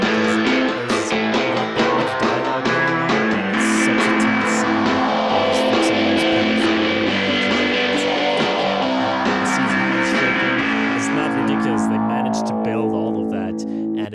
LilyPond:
<<
  \new Staff \with { instrumentName = "Transistor combo organ" } { \time 4/4 \key a \minor \tempo 4 = 136 <e' a' b'>8 r8 <e' a' c''>8 r8 <e' a' c''>8 r8 <e' a' c''>8 r8 | <e' a' b'>8 r8 <e' a' d''>8 r8 <e' a' c''>8 r8 <e' a' c''>8 r8 | <e' a' c''>8 r8 <e' a' c''>8 r8 <e' a' b'>8 r8 <e' a' c''>8 r8 | <e' a' b'>8 r8 <e' a' c''>8 r8 <e' a' c''>8 r8 <e' a' c''>8 r8 |
r1 | r1 | r1 | r1 | }
  \new Staff \with { instrumentName = "Overdriven electric guitar" } { \clef bass \time 4/4 \key a \minor a,4 c8 r4 a,8 c8 a,8 | dis8 c4. e4 a,8 g,8 | <a, e a c' e'>8 <a, e a c' e'>8 <a, e a c' e'>8 <a, e a c' e'>8 <a, e a c' e'>8 <a, e a c' e'>8 <a, e a c' e'>8 <a, e a c' e'>8 | <a, e a c' e'>8 <a, e a c' e'>8 <a, e a c' e'>8 <a, e a c' e'>8 <a, e a c' e'>8 <a, e a c' e'>8 <a, e a c' e'>8 <a, e a c' e'>8 |
<g, d g b d'>8 <g, d g b d'>8 <g, d g b d'>8 <g, d g b d'>8 <g, d g b d'>8 <g, d g b d'>8 <g, d g b d'>8 <g, d g b d'>8 | <c g c' e'>8 <c g c' e'>8 <c g c' e'>8 <c g c' e'>8 <c g c' e'>8 <c g c' e'>8 <c g c' e'>8 <c g c' e'>8 | <a, e a cis' e'>1~ | <a, e a cis' e'>1 | }
  \new Staff \with { instrumentName = "Picked electric bass" } { \clef bass \time 4/4 \key a \minor a,,4 c,8 r4 a,,8 c,8 a,,8 | dis,8 c,4. e,4 a,,8 g,,8 | a,,4 a,,4 d,4 e,4 | a,,4 c,4 e,4 f,,4 |
g,,4 g,,4 c,4 b,,4 | c,4 e,4 g,4 e,4 | a,,1~ | a,,1 | }
  \new DrumStaff \with { instrumentName = "Drums" } \drummode { \time 4/4 <cymc bd sn>8 cymr8 <cymr sn>8 cymr8 <cymr sn>8 <bd cymr>8 <cymr sn>8 cymr8 | <bd cymr sn>8 <bd cymr>8 <cymr sn>8 cymr8 <bd cymr sn>8 cymr8 <cymr sn>8 <bd cymr>8 | <hho bd>4 <hho sn>4 <hho bd>4 <hho sn>4 | <hho bd>4 <hho sn>4 <hho bd>4 <hho sn>8. bd16 |
<hho bd>4 <hho sn>4 <hho bd>4 <hho sn>4 | <hho bd>4 <hho sn>4 <hho bd>4 <hho sn>8. bd16 | <hho bd tomfh>4 r4 r4 r4 | r4 r4 r4 r4 | }
>>